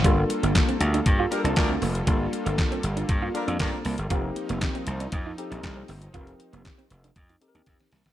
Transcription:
<<
  \new Staff \with { instrumentName = "Tine electric piano" } { \time 4/4 \key g \minor \tempo 4 = 118 <bes d' f' a'>4. r4 <bes d' f' g' a'>4 r8 | <bes d' f' a'>4. r4 <bes d' f' a'>4 r8 | <c' ees' g' bes'>4. r4 <c' ees' g' a'>4 r8 | <c' ees' g' bes'>4. r4 <c' ees' g' a' bes'>4 r8 | }
  \new Staff \with { instrumentName = "Analog synth pad" } { \time 4/4 \key g \minor << { <g f' a'>1~ | <g f' a'>1 | <f c' ees'>1~ | <f c' ees'>1 | } \\ { bes1~ | bes1~ | bes1~ | bes1 | } >> }
  \new Staff \with { instrumentName = "Clean electric guitar" } { \time 4/4 \key g \minor g16 r8 bes16 r16 c'16 r16 d'16 r16 f'16 r16 d'16 r16 c'16 bes16 r16 | g16 r8 bes16 r16 c'16 r16 d'16 r16 f'16 r16 d'16 r16 c'16 bes16 r16 | f'16 r8 bes16 r16 c'16 r16 d'16 r16 ees'16 r16 d'16 r16 c'16 bes16 r16 | f'16 r8 bes16 r16 c'16 r16 d'16 r16 ees'16 r16 d'16 r16 c'16 bes16 r16 | }
  \new Staff \with { instrumentName = "Horn section" } { \time 4/4 \key g \minor r2 r8 <f bes d' bes'>16 r16 <f bes d' bes'>8 r8 | r2 r8 <f bes d' bes'>16 r16 <f bes d' bes'>8 r8 | r1 | r1 | }
  \new Staff \with { instrumentName = "Slap bass" } { \clef bass \time 4/4 \key g \minor g,,8 r16 g,,16 r8 d,8 g,8 r16 c,16 d,8 f,,8 | g,,8 r16 g,,16 r8 g,,8 g,8 r16 f,16 g,16 r16 c,16 g,,16 | f,,8 r16 f,,16 r8 c,8 f,8 r16 bes,,16 c,8 g,,8 | f,,8 r16 f,,16 r8 f,,8 f,8 r16 ees,16 f,16 r16 c,16 g,,16 | }
  \new DrumStaff \with { instrumentName = "Drums" } \drummode { \time 4/4 <hh bd>8 hh16 hh16 <hc hh bd sn>16 hh16 hh16 hh16 <hh bd>8 hh16 hh16 <hc hh bd sn>8 hho16 hh16 | <hh bd>8 hh16 hh16 <hc hh bd sn>16 hh16 hh16 hh16 <hh bd>8 hh16 hh16 <hc hh bd sn>8 hho16 hh16 | <hh bd>8 hh16 hh16 <hc hh bd sn>16 hh16 hh16 hh16 <hh bd>8 hh16 hh16 <hc hh bd sn>8 hho16 hh16 | <hh bd>16 hh16 hh16 hh16 <hc hh bd sn>16 hh16 hh16 hh16 <hh bd>16 hh16 hh16 hh16 <hh bd sn>16 <hh sn>16 <hho sn>16 <hh sn>16 | }
>>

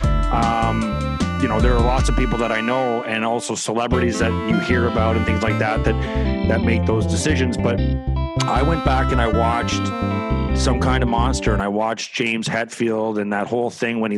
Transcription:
<<
  \new Staff \with { instrumentName = "Clean electric guitar" } { \time 5/4 \key f \major \tempo 4 = 155 d'4 c'4 d'8 c'4 d'4 e'8 | r1 r4 | c'4 e'4 c'8 c'4 d'4 d'8 | c'4 e'4 c'8 c'4 d'4 d'8 |
c'4 e'4 c'8 c'4 d'4 d'8 | c'4 e'4 c'8 c'4 d'4 d'8 | }
  \new Staff \with { instrumentName = "Tenor saxophone" } { \time 5/4 \key f \major e'4 d'4 c'4 d'4 c'4 | d'1 r4 | a8 a4 f'8 e'4 d'4 c'8 a8~ | a4 r1 |
r4. c'4. e'8. d'16 e'8 c'8~ | c'2~ c'8 r2 r8 | }
  \new Staff \with { instrumentName = "Tonewheel organ" } { \time 5/4 \key f \major r1 r4 | r1 r4 | r8 <g a c' e'>8 r4 <g a c' g'>8 r2 r8 | r4 <g a c' e'>4 <g a c' e'>8 r2 r8 |
<g bes d' e'>8 r1 r8 | <g bes d' g'>8 r4 <g bes d' g'>8 r2. | }
  \new Staff \with { instrumentName = "Trombone" } { \clef bass \time 5/4 \key f \major r1 r4 | r1 r4 | r1 r4 | r8 a8 g4 f4 e8 c4.~ |
c8 r1 r8 | r8 bes8 a4 g4 g4.~ g16 r16 | }
  \new Staff \with { instrumentName = "Fingered electric bass" } { \clef bass \time 5/4 \key f \major d,8 r16 d,8 r16 a,,8 r16 d,8. f,8. a,,8. d,16 r16 | r1 r4 | f,8 r16 f,8 r16 f16 r16 f,8 r16 f,8. f,16 r16 a,8 r16 c,16 | c,8 r16 c,8 r16 f,8 f,8. a,16 f,8 r16 f,8 r16 g,8 |
c,8 r16 c,8 r16 c16 r16 c,8 r16 c,8. c,16 r16 e,8 r16 g,16 | g,8 r16 g,8 r16 c,8 c,8. e,16 c,8 r16 c,8 r16 bes,,8 | }
  \new DrumStaff \with { instrumentName = "Drums" } \drummode { \time 5/4 <hh bd>8 hh8 <hh sn>8 hh8 hh8 hh8 <hh sn>8 hh8 <hh bd>8 <hh bd>8 | <hc bd>4 r4 r4 r4 r4 | r4 r4 r4 r4 r4 | r4 r4 r4 r4 r4 |
r4 r4 r4 r4 r4 | r4 r4 r4 r4 r4 | }
>>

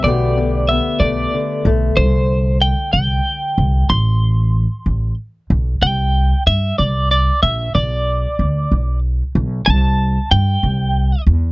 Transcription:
<<
  \new Staff \with { instrumentName = "Clean electric guitar" } { \time 6/8 \key c \major \tempo 4. = 62 d''4 e''8 d''4 r8 | c''4 g''8 g''4. | c'''2 r4 | g''4 e''8 d''8 d''8 e''8 |
d''2 r4 | a''4 g''4. r8 | }
  \new Staff \with { instrumentName = "Steel-string acoustic guitar" } { \time 6/8 \key c \major << { <d a b g'>4 b8 a4 a8 | r2. | r2. | r2. |
r2. | r2. | } \\ { b,8 d4. d4~ | d2. | r2. | r2. |
r2. | r2. | } >> }
  \new Staff \with { instrumentName = "Upright bass" } { \clef bass \time 6/8 \key c \major b,,4. b,,8 r8 b,,8 | c,4. c,8 r8 c,8 | a,,4. a,,8 r8 b,,8 | c,4 g,8 c,4 bes,,8 |
b,,4 d,8 b,,4 b,,8 | c,4 g,8 c,4 e,8 | }
>>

